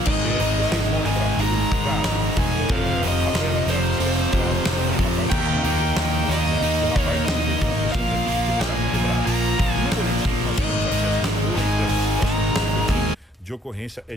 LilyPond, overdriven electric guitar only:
\new Staff \with { instrumentName = "Overdriven electric guitar" } { \clef bass \time 4/4 \key aes \major \tempo 4 = 91 <aes, ees aes>8 <aes, ees aes>8 <aes, ees aes>8 <aes, ees aes>8 <aes, ees aes>8 <aes, ees aes>8 <aes, ees aes>8 <aes, ees aes>8 | <f, c f>8 <f, c f>8 <f, c f>8 <f, c f>8 <f, c f>8 <f, c f>8 <f, c f>8 <f, c f>8 | <ees bes ees'>8 <ees bes ees'>8 <ees bes ees'>8 <ees bes ees'>8 <ees bes ees'>8 <ees bes ees'>8 <ees bes ees'>8 <ees bes ees'>8 | <bes, f bes>8 <bes, f bes>8 <bes, f bes>8 <bes, f bes>8 <bes, f bes>8 <bes, f bes>8 <bes, f bes>8 <bes, f bes>8 |
<aes, ees aes>8 <aes, ees aes>8 <aes, ees aes>8 <aes, ees aes>8 <aes, ees aes>8 <aes, ees aes>8 <aes, ees aes>8 <aes, ees aes>8 | }